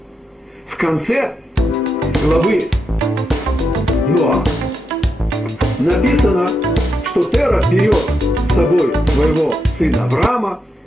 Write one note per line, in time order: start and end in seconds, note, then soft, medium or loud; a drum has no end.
1.57 1.70 A1 loud
1.57 1.71 A3 medium
1.57 2.06 C4 medium
1.57 2.06 E4 medium
1.57 2.06 G4 medium
1.57 2.06 B4 medium
1.57 kick loud
1.57 closed hi-hat medium
1.73 closed hi-hat soft
1.86 muted clean electric guitar stroke soft
1.86 closed hi-hat medium
2.02 2.12 G1 medium
2.02 2.13 D4 medium
2.02 closed hi-hat medium
2.14 2.37 A1 medium
2.14 muted clean electric guitar stroke soft
2.14 kick loud
2.14 snare loud
2.14 tambourine loud
2.31 2.42 C4 medium
2.43 2.57 E4 medium
2.43 closed hi-hat medium
2.59 closed hi-hat medium
2.72 muted clean electric guitar stroke soft
2.72 kick loud
2.72 closed hi-hat medium
2.89 2.99 A1 loud
3.01 3.24 A2 loud
3.01 3.15 D4 medium
3.01 closed hi-hat medium
3.17 3.28 C4 medium
3.17 closed hi-hat medium
3.30 kick loud
3.30 snare loud
3.30 tambourine medium
3.46 3.56 C2 medium
3.46 3.57 C4 medium
3.46 closed hi-hat soft
3.59 3.72 F#1 loud
3.59 3.72 C4 medium
3.59 3.72 E4 medium
3.59 3.73 G4 medium
3.59 3.73 B4 medium
3.59 muted clean electric guitar stroke soft
3.59 closed hi-hat medium
3.75 3.85 G1 medium
3.75 3.86 A3 medium
3.75 closed hi-hat medium
3.87 4.01 A1 loud
3.87 4.01 A3 medium
3.87 4.37 C4 medium
3.87 4.37 E4 medium
3.87 4.37 G4 medium
3.87 4.37 D5 medium
3.87 kick loud
3.87 closed hi-hat medium
4.17 muted clean electric guitar stroke soft
4.17 closed hi-hat medium
4.32 4.43 G1 medium
4.32 4.43 D4 medium
4.32 closed hi-hat soft
4.45 4.68 A1 medium
4.45 kick loud
4.45 snare loud
4.45 tambourine loud
4.61 4.72 C4 medium
4.74 muted clean electric guitar stroke soft
4.74 closed hi-hat medium
4.90 5.01 E4 medium
4.90 closed hi-hat medium
5.03 kick loud
5.03 closed hi-hat medium
5.20 5.30 A1 loud
5.32 5.55 A2 loud
5.32 5.45 D4 medium
5.32 closed hi-hat medium
5.48 closed hi-hat medium
5.61 5.74 A2 loud
5.61 5.74 C4 medium
5.61 kick loud
5.61 snare loud
5.61 tambourine medium
5.89 6.03 B1 loud
5.89 6.83 D4 medium
5.89 6.83 F#4 medium
5.89 6.83 A4 medium
5.89 6.83 B4 medium
5.89 muted clean electric guitar stroke soft
5.89 closed hi-hat medium
6.06 6.16 A1 medium
6.06 6.17 B3 medium
6.06 closed hi-hat medium
6.19 6.32 B1 loud
6.19 6.32 B3 medium
6.19 kick loud
6.19 closed hi-hat medium
6.48 muted clean electric guitar stroke soft
6.48 closed hi-hat medium
6.64 6.74 A1 medium
6.64 6.74 E4 medium
6.64 closed hi-hat soft
6.76 6.99 B1 medium
6.76 muted clean electric guitar stroke soft
6.76 kick loud
6.76 snare loud
6.76 tambourine loud
6.93 7.03 D4 medium
7.05 7.19 F#4 medium
7.05 closed hi-hat medium
7.21 closed hi-hat medium
7.34 muted clean electric guitar stroke soft
7.34 kick loud
7.34 closed hi-hat medium
7.50 7.65 B1 medium
7.63 7.86 B2 loud
7.63 7.76 E4 medium
7.63 closed hi-hat medium
7.79 7.90 D4 medium
7.79 closed hi-hat medium
7.92 kick medium
7.92 snare loud
7.92 tambourine medium
8.08 8.18 D2 medium
8.08 8.19 D4 medium
8.08 closed hi-hat soft
8.20 8.34 G1 medium
8.20 8.34 D4 medium
8.20 8.34 F#4 medium
8.20 8.34 A4 medium
8.20 8.34 B4 medium
8.20 muted clean electric guitar stroke soft
8.20 closed hi-hat medium
8.37 8.47 A1 loud
8.37 8.47 B3 medium
8.37 closed hi-hat medium
8.49 8.62 B1 loud
8.49 8.63 B3 medium
8.49 8.98 D4 medium
8.49 8.98 F#4 medium
8.49 8.98 A4 medium
8.49 8.99 D5 medium
8.49 kick loud
8.49 closed hi-hat medium
8.78 muted clean electric guitar stroke soft
8.78 closed hi-hat medium
8.94 9.09 A1 medium
8.94 9.05 D4 medium
8.94 closed hi-hat soft
9.07 9.30 B1 loud
9.07 kick loud
9.07 snare loud
9.07 tambourine loud
9.23 9.34 B3 medium
9.23 closed hi-hat soft
9.36 muted clean electric guitar stroke soft
9.36 closed hi-hat medium
9.52 9.63 E4 medium
9.52 closed hi-hat medium
9.65 kick loud
9.65 closed hi-hat medium
9.81 9.96 B1 medium
9.94 10.17 B2 loud
9.94 10.07 D4 medium
9.94 closed hi-hat medium
10.10 closed hi-hat medium
10.23 10.26 B2 loud
10.23 10.26 B3 medium
10.23 kick loud
10.23 tambourine medium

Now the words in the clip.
В конце главы Ноах написано, что Терах берет с собой своего сына Авраама